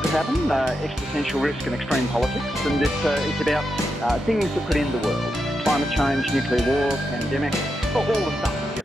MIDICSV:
0, 0, Header, 1, 8, 480
1, 0, Start_track
1, 0, Tempo, 623701
1, 750, Time_signature, 6, 3, 24, 8
1, 6777, End_track
2, 0, Start_track
2, 0, Title_t, "Lead electric guitar"
2, 0, Program_c, 0, 29
2, 0, Note_on_c, 0, 74, 93
2, 241, Note_off_c, 0, 74, 0
2, 1716, Note_on_c, 0, 79, 112
2, 1830, Note_off_c, 0, 79, 0
2, 1850, Note_on_c, 0, 74, 84
2, 1957, Note_off_c, 0, 74, 0
2, 1967, Note_on_c, 0, 72, 90
2, 2076, Note_off_c, 0, 72, 0
2, 2078, Note_on_c, 0, 79, 87
2, 2191, Note_off_c, 0, 79, 0
2, 2202, Note_on_c, 0, 74, 85
2, 2313, Note_off_c, 0, 74, 0
2, 2324, Note_on_c, 0, 71, 83
2, 2433, Note_off_c, 0, 71, 0
2, 2442, Note_on_c, 0, 71, 90
2, 2902, Note_off_c, 0, 71, 0
2, 3878, Note_on_c, 0, 74, 88
2, 4108, Note_off_c, 0, 74, 0
2, 4112, Note_on_c, 0, 76, 84
2, 4345, Note_off_c, 0, 76, 0
2, 4350, Note_on_c, 0, 79, 100
2, 5760, Note_off_c, 0, 79, 0
2, 5793, Note_on_c, 0, 76, 90
2, 6024, Note_off_c, 0, 76, 0
2, 6027, Note_on_c, 0, 74, 91
2, 6262, Note_off_c, 0, 74, 0
2, 6271, Note_on_c, 0, 74, 106
2, 6504, Note_off_c, 0, 74, 0
2, 6777, End_track
3, 0, Start_track
3, 0, Title_t, "Synth bell"
3, 0, Program_c, 1, 98
3, 2184, Note_on_c, 1, 71, 85
3, 3622, Note_on_c, 1, 74, 100
3, 3671, Note_off_c, 1, 71, 0
3, 5036, Note_off_c, 1, 74, 0
3, 5063, Note_on_c, 1, 76, 117
3, 6506, Note_on_c, 1, 74, 96
3, 6550, Note_off_c, 1, 76, 0
3, 6777, Note_off_c, 1, 74, 0
3, 6777, End_track
4, 0, Start_track
4, 0, Title_t, "Overdriven electric guitar"
4, 0, Program_c, 2, 29
4, 0, Note_on_c, 2, 55, 74
4, 0, Note_on_c, 2, 62, 69
4, 31, Note_on_c, 2, 57, 72
4, 264, Note_off_c, 2, 62, 0
4, 273, Note_on_c, 2, 62, 69
4, 516, Note_on_c, 2, 67, 70
4, 750, Note_on_c, 2, 48, 72
4, 751, Note_off_c, 2, 57, 0
4, 752, Note_off_c, 2, 62, 0
4, 1230, Note_on_c, 2, 60, 67
4, 1469, Note_off_c, 2, 55, 0
4, 1469, Note_on_c, 2, 55, 68
4, 1695, Note_off_c, 2, 60, 0
4, 1704, Note_on_c, 2, 60, 69
4, 1948, Note_off_c, 2, 67, 0
4, 1951, Note_off_c, 2, 48, 0
4, 1951, Note_on_c, 2, 64, 68
4, 2181, Note_off_c, 2, 55, 0
4, 2188, Note_off_c, 2, 60, 0
4, 2190, Note_on_c, 2, 55, 76
4, 2191, Note_off_c, 2, 64, 0
4, 2672, Note_on_c, 2, 62, 69
4, 2910, Note_on_c, 2, 57, 73
4, 3150, Note_off_c, 2, 62, 0
4, 3153, Note_on_c, 2, 62, 73
4, 3391, Note_off_c, 2, 55, 0
4, 3393, Note_on_c, 2, 67, 71
4, 3628, Note_on_c, 2, 46, 79
4, 3631, Note_off_c, 2, 57, 0
4, 3632, Note_off_c, 2, 67, 0
4, 4105, Note_off_c, 2, 62, 0
4, 4108, Note_on_c, 2, 62, 72
4, 4343, Note_on_c, 2, 58, 72
4, 4585, Note_off_c, 2, 62, 0
4, 4588, Note_on_c, 2, 62, 75
4, 4828, Note_on_c, 2, 65, 66
4, 4830, Note_off_c, 2, 46, 0
4, 5059, Note_on_c, 2, 55, 81
4, 5067, Note_off_c, 2, 58, 0
4, 5070, Note_off_c, 2, 65, 0
4, 5535, Note_off_c, 2, 62, 0
4, 5538, Note_on_c, 2, 62, 72
4, 5784, Note_on_c, 2, 57, 76
4, 6022, Note_off_c, 2, 62, 0
4, 6025, Note_on_c, 2, 62, 67
4, 6266, Note_on_c, 2, 67, 71
4, 6500, Note_off_c, 2, 55, 0
4, 6503, Note_on_c, 2, 50, 83
4, 6777, Note_off_c, 2, 50, 0
4, 6777, Note_off_c, 2, 57, 0
4, 6777, Note_off_c, 2, 62, 0
4, 6777, Note_off_c, 2, 67, 0
4, 6777, End_track
5, 0, Start_track
5, 0, Title_t, "String machine"
5, 0, Program_c, 3, 50
5, 2183, Note_on_c, 3, 57, 76
5, 2185, Note_on_c, 3, 59, 70
5, 2190, Note_on_c, 3, 67, 89
5, 2191, Note_on_c, 3, 62, 77
5, 2192, Note_on_c, 3, 55, 72
5, 3613, Note_off_c, 3, 57, 0
5, 3614, Note_off_c, 3, 59, 0
5, 3616, Note_off_c, 3, 67, 0
5, 3616, Note_on_c, 3, 58, 77
5, 3616, Note_on_c, 3, 65, 72
5, 3618, Note_off_c, 3, 55, 0
5, 3619, Note_on_c, 3, 70, 84
5, 3621, Note_on_c, 3, 53, 72
5, 5049, Note_off_c, 3, 65, 0
5, 5050, Note_off_c, 3, 58, 0
5, 5051, Note_off_c, 3, 70, 0
5, 5052, Note_off_c, 3, 53, 0
5, 5065, Note_on_c, 3, 57, 76
5, 5067, Note_on_c, 3, 59, 75
5, 5067, Note_on_c, 3, 69, 89
5, 5068, Note_on_c, 3, 67, 75
5, 6494, Note_off_c, 3, 59, 0
5, 6504, Note_on_c, 3, 55, 73
5, 6777, Note_off_c, 3, 55, 0
5, 6777, Note_off_c, 3, 57, 0
5, 6777, Note_off_c, 3, 62, 0
5, 6777, Note_off_c, 3, 67, 0
5, 6777, Note_off_c, 3, 69, 0
5, 6777, End_track
6, 0, Start_track
6, 0, Title_t, "Overdriven electric guitar"
6, 0, Program_c, 4, 29
6, 27, Note_on_c, 4, 43, 72
6, 30, Note_on_c, 4, 50, 81
6, 244, Note_off_c, 4, 43, 0
6, 246, Note_off_c, 4, 50, 0
6, 263, Note_on_c, 4, 43, 78
6, 265, Note_on_c, 4, 50, 80
6, 483, Note_off_c, 4, 43, 0
6, 483, Note_off_c, 4, 50, 0
6, 502, Note_on_c, 4, 43, 69
6, 503, Note_on_c, 4, 50, 74
6, 722, Note_off_c, 4, 43, 0
6, 722, Note_off_c, 4, 50, 0
6, 746, Note_on_c, 4, 48, 91
6, 749, Note_on_c, 4, 55, 88
6, 752, Note_on_c, 4, 60, 98
6, 974, Note_off_c, 4, 48, 0
6, 975, Note_off_c, 4, 55, 0
6, 976, Note_off_c, 4, 60, 0
6, 994, Note_on_c, 4, 48, 66
6, 998, Note_on_c, 4, 55, 71
6, 1209, Note_off_c, 4, 48, 0
6, 1210, Note_off_c, 4, 55, 0
6, 1226, Note_on_c, 4, 48, 80
6, 1230, Note_on_c, 4, 55, 74
6, 1444, Note_off_c, 4, 48, 0
6, 1446, Note_off_c, 4, 55, 0
6, 1470, Note_on_c, 4, 48, 70
6, 1470, Note_on_c, 4, 55, 74
6, 1686, Note_off_c, 4, 48, 0
6, 1687, Note_off_c, 4, 55, 0
6, 1710, Note_on_c, 4, 48, 73
6, 1714, Note_on_c, 4, 55, 73
6, 1927, Note_off_c, 4, 48, 0
6, 1929, Note_off_c, 4, 55, 0
6, 1949, Note_on_c, 4, 48, 59
6, 1951, Note_on_c, 4, 55, 72
6, 2166, Note_off_c, 4, 48, 0
6, 2167, Note_off_c, 4, 55, 0
6, 2185, Note_on_c, 4, 43, 93
6, 2187, Note_on_c, 4, 50, 82
6, 2191, Note_on_c, 4, 55, 96
6, 2414, Note_off_c, 4, 43, 0
6, 2415, Note_off_c, 4, 50, 0
6, 2417, Note_off_c, 4, 55, 0
6, 2435, Note_on_c, 4, 43, 68
6, 2440, Note_on_c, 4, 50, 66
6, 2649, Note_off_c, 4, 43, 0
6, 2652, Note_off_c, 4, 50, 0
6, 2674, Note_on_c, 4, 43, 69
6, 2680, Note_on_c, 4, 50, 91
6, 2889, Note_off_c, 4, 43, 0
6, 2892, Note_off_c, 4, 50, 0
6, 2910, Note_on_c, 4, 43, 71
6, 2913, Note_on_c, 4, 50, 79
6, 3127, Note_off_c, 4, 43, 0
6, 3128, Note_off_c, 4, 50, 0
6, 3154, Note_on_c, 4, 43, 67
6, 3157, Note_on_c, 4, 50, 86
6, 3369, Note_off_c, 4, 43, 0
6, 3370, Note_off_c, 4, 50, 0
6, 3392, Note_on_c, 4, 43, 71
6, 3395, Note_on_c, 4, 50, 74
6, 3607, Note_off_c, 4, 43, 0
6, 3609, Note_off_c, 4, 50, 0
6, 3629, Note_on_c, 4, 46, 94
6, 3632, Note_on_c, 4, 50, 94
6, 3636, Note_on_c, 4, 53, 97
6, 3856, Note_off_c, 4, 46, 0
6, 3857, Note_off_c, 4, 50, 0
6, 3859, Note_off_c, 4, 53, 0
6, 3870, Note_on_c, 4, 50, 72
6, 3871, Note_on_c, 4, 46, 72
6, 4087, Note_off_c, 4, 46, 0
6, 4087, Note_off_c, 4, 50, 0
6, 4112, Note_on_c, 4, 46, 80
6, 4112, Note_on_c, 4, 50, 77
6, 4328, Note_off_c, 4, 46, 0
6, 4328, Note_off_c, 4, 50, 0
6, 4352, Note_on_c, 4, 46, 74
6, 4354, Note_on_c, 4, 50, 82
6, 4568, Note_off_c, 4, 46, 0
6, 4569, Note_off_c, 4, 50, 0
6, 4587, Note_on_c, 4, 46, 74
6, 4591, Note_on_c, 4, 50, 73
6, 4805, Note_off_c, 4, 46, 0
6, 4807, Note_off_c, 4, 50, 0
6, 4828, Note_on_c, 4, 46, 70
6, 4830, Note_on_c, 4, 50, 74
6, 5046, Note_off_c, 4, 46, 0
6, 5046, Note_off_c, 4, 50, 0
6, 5063, Note_on_c, 4, 43, 82
6, 5068, Note_on_c, 4, 50, 88
6, 5069, Note_on_c, 4, 55, 93
6, 5293, Note_off_c, 4, 43, 0
6, 5295, Note_off_c, 4, 50, 0
6, 5296, Note_off_c, 4, 55, 0
6, 5308, Note_on_c, 4, 43, 60
6, 5310, Note_on_c, 4, 50, 80
6, 5526, Note_off_c, 4, 43, 0
6, 5527, Note_off_c, 4, 50, 0
6, 5543, Note_on_c, 4, 43, 83
6, 5549, Note_on_c, 4, 50, 92
6, 5763, Note_off_c, 4, 43, 0
6, 5766, Note_off_c, 4, 50, 0
6, 5791, Note_on_c, 4, 43, 77
6, 5791, Note_on_c, 4, 50, 79
6, 6007, Note_off_c, 4, 43, 0
6, 6007, Note_off_c, 4, 50, 0
6, 6027, Note_on_c, 4, 43, 73
6, 6034, Note_on_c, 4, 50, 85
6, 6245, Note_off_c, 4, 43, 0
6, 6248, Note_off_c, 4, 50, 0
6, 6268, Note_on_c, 4, 43, 65
6, 6271, Note_on_c, 4, 50, 72
6, 6486, Note_off_c, 4, 43, 0
6, 6487, Note_off_c, 4, 50, 0
6, 6499, Note_on_c, 4, 50, 82
6, 6505, Note_on_c, 4, 55, 91
6, 6511, Note_on_c, 4, 57, 92
6, 6730, Note_off_c, 4, 50, 0
6, 6734, Note_off_c, 4, 55, 0
6, 6736, Note_off_c, 4, 57, 0
6, 6740, Note_on_c, 4, 50, 72
6, 6746, Note_on_c, 4, 55, 83
6, 6777, Note_off_c, 4, 50, 0
6, 6777, Note_off_c, 4, 55, 0
6, 6777, End_track
7, 0, Start_track
7, 0, Title_t, "Fingered electric bass"
7, 0, Program_c, 5, 33
7, 0, Note_on_c, 5, 31, 86
7, 138, Note_off_c, 5, 31, 0
7, 268, Note_on_c, 5, 31, 83
7, 445, Note_off_c, 5, 31, 0
7, 503, Note_on_c, 5, 31, 91
7, 682, Note_off_c, 5, 31, 0
7, 748, Note_on_c, 5, 36, 92
7, 925, Note_off_c, 5, 36, 0
7, 990, Note_on_c, 5, 36, 88
7, 1166, Note_off_c, 5, 36, 0
7, 1231, Note_on_c, 5, 36, 86
7, 1407, Note_off_c, 5, 36, 0
7, 1469, Note_on_c, 5, 36, 87
7, 1646, Note_off_c, 5, 36, 0
7, 1711, Note_on_c, 5, 36, 85
7, 1887, Note_off_c, 5, 36, 0
7, 1951, Note_on_c, 5, 30, 87
7, 2127, Note_off_c, 5, 30, 0
7, 2190, Note_on_c, 5, 31, 90
7, 2367, Note_off_c, 5, 31, 0
7, 2426, Note_on_c, 5, 31, 86
7, 2604, Note_off_c, 5, 31, 0
7, 2668, Note_on_c, 5, 31, 86
7, 3022, Note_off_c, 5, 31, 0
7, 3153, Note_on_c, 5, 31, 86
7, 3329, Note_off_c, 5, 31, 0
7, 3387, Note_on_c, 5, 31, 88
7, 3565, Note_off_c, 5, 31, 0
7, 3627, Note_on_c, 5, 34, 99
7, 3805, Note_off_c, 5, 34, 0
7, 3868, Note_on_c, 5, 34, 94
7, 4046, Note_off_c, 5, 34, 0
7, 4117, Note_on_c, 5, 34, 88
7, 4291, Note_off_c, 5, 34, 0
7, 4353, Note_on_c, 5, 34, 89
7, 4529, Note_off_c, 5, 34, 0
7, 4590, Note_on_c, 5, 34, 92
7, 4767, Note_off_c, 5, 34, 0
7, 4833, Note_on_c, 5, 34, 87
7, 5008, Note_off_c, 5, 34, 0
7, 5066, Note_on_c, 5, 31, 97
7, 5244, Note_off_c, 5, 31, 0
7, 5301, Note_on_c, 5, 31, 96
7, 5481, Note_off_c, 5, 31, 0
7, 5539, Note_on_c, 5, 31, 84
7, 5896, Note_off_c, 5, 31, 0
7, 6024, Note_on_c, 5, 31, 91
7, 6203, Note_off_c, 5, 31, 0
7, 6263, Note_on_c, 5, 37, 94
7, 6442, Note_off_c, 5, 37, 0
7, 6507, Note_on_c, 5, 38, 94
7, 6685, Note_off_c, 5, 38, 0
7, 6745, Note_on_c, 5, 38, 90
7, 6777, Note_off_c, 5, 38, 0
7, 6777, End_track
8, 0, Start_track
8, 0, Title_t, "Drums"
8, 29, Note_on_c, 9, 51, 89
8, 36, Note_on_c, 9, 38, 104
8, 106, Note_off_c, 9, 51, 0
8, 113, Note_off_c, 9, 38, 0
8, 271, Note_on_c, 9, 36, 82
8, 272, Note_on_c, 9, 51, 68
8, 348, Note_off_c, 9, 36, 0
8, 349, Note_off_c, 9, 51, 0
8, 516, Note_on_c, 9, 51, 75
8, 593, Note_off_c, 9, 51, 0
8, 749, Note_on_c, 9, 51, 100
8, 751, Note_on_c, 9, 36, 114
8, 826, Note_off_c, 9, 51, 0
8, 828, Note_off_c, 9, 36, 0
8, 994, Note_on_c, 9, 51, 78
8, 1071, Note_off_c, 9, 51, 0
8, 1232, Note_on_c, 9, 51, 74
8, 1309, Note_off_c, 9, 51, 0
8, 1470, Note_on_c, 9, 51, 94
8, 1478, Note_on_c, 9, 38, 98
8, 1547, Note_off_c, 9, 51, 0
8, 1555, Note_off_c, 9, 38, 0
8, 1712, Note_on_c, 9, 36, 77
8, 1715, Note_on_c, 9, 51, 70
8, 1789, Note_off_c, 9, 36, 0
8, 1792, Note_off_c, 9, 51, 0
8, 1960, Note_on_c, 9, 38, 64
8, 2037, Note_off_c, 9, 38, 0
8, 2076, Note_on_c, 9, 43, 87
8, 2153, Note_off_c, 9, 43, 0
8, 2193, Note_on_c, 9, 36, 114
8, 2198, Note_on_c, 9, 49, 94
8, 2198, Note_on_c, 9, 55, 80
8, 2270, Note_off_c, 9, 36, 0
8, 2275, Note_off_c, 9, 49, 0
8, 2275, Note_off_c, 9, 55, 0
8, 2435, Note_on_c, 9, 51, 76
8, 2512, Note_off_c, 9, 51, 0
8, 2675, Note_on_c, 9, 51, 66
8, 2752, Note_off_c, 9, 51, 0
8, 2909, Note_on_c, 9, 51, 85
8, 2917, Note_on_c, 9, 38, 105
8, 2986, Note_off_c, 9, 51, 0
8, 2994, Note_off_c, 9, 38, 0
8, 3152, Note_on_c, 9, 36, 82
8, 3153, Note_on_c, 9, 51, 68
8, 3229, Note_off_c, 9, 36, 0
8, 3230, Note_off_c, 9, 51, 0
8, 3395, Note_on_c, 9, 51, 73
8, 3472, Note_off_c, 9, 51, 0
8, 3629, Note_on_c, 9, 51, 93
8, 3631, Note_on_c, 9, 36, 112
8, 3706, Note_off_c, 9, 51, 0
8, 3708, Note_off_c, 9, 36, 0
8, 3873, Note_on_c, 9, 51, 77
8, 3950, Note_off_c, 9, 51, 0
8, 4114, Note_on_c, 9, 51, 67
8, 4191, Note_off_c, 9, 51, 0
8, 4353, Note_on_c, 9, 51, 89
8, 4361, Note_on_c, 9, 38, 108
8, 4430, Note_off_c, 9, 51, 0
8, 4438, Note_off_c, 9, 38, 0
8, 4590, Note_on_c, 9, 36, 80
8, 4594, Note_on_c, 9, 51, 75
8, 4667, Note_off_c, 9, 36, 0
8, 4671, Note_off_c, 9, 51, 0
8, 4833, Note_on_c, 9, 51, 83
8, 4910, Note_off_c, 9, 51, 0
8, 5068, Note_on_c, 9, 36, 117
8, 5071, Note_on_c, 9, 51, 99
8, 5145, Note_off_c, 9, 36, 0
8, 5148, Note_off_c, 9, 51, 0
8, 5313, Note_on_c, 9, 51, 83
8, 5390, Note_off_c, 9, 51, 0
8, 5549, Note_on_c, 9, 51, 76
8, 5626, Note_off_c, 9, 51, 0
8, 5789, Note_on_c, 9, 51, 98
8, 5797, Note_on_c, 9, 38, 107
8, 5866, Note_off_c, 9, 51, 0
8, 5874, Note_off_c, 9, 38, 0
8, 6025, Note_on_c, 9, 36, 87
8, 6026, Note_on_c, 9, 51, 77
8, 6102, Note_off_c, 9, 36, 0
8, 6103, Note_off_c, 9, 51, 0
8, 6268, Note_on_c, 9, 51, 79
8, 6345, Note_off_c, 9, 51, 0
8, 6503, Note_on_c, 9, 51, 94
8, 6506, Note_on_c, 9, 36, 118
8, 6580, Note_off_c, 9, 51, 0
8, 6583, Note_off_c, 9, 36, 0
8, 6744, Note_on_c, 9, 51, 76
8, 6777, Note_off_c, 9, 51, 0
8, 6777, End_track
0, 0, End_of_file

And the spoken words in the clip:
Could Happen: uh, Existential Risk and Extreme Politics," and it, uh, it's about uh, things that could end the world: climate change, nuclear war, pandemics, all the stuff of your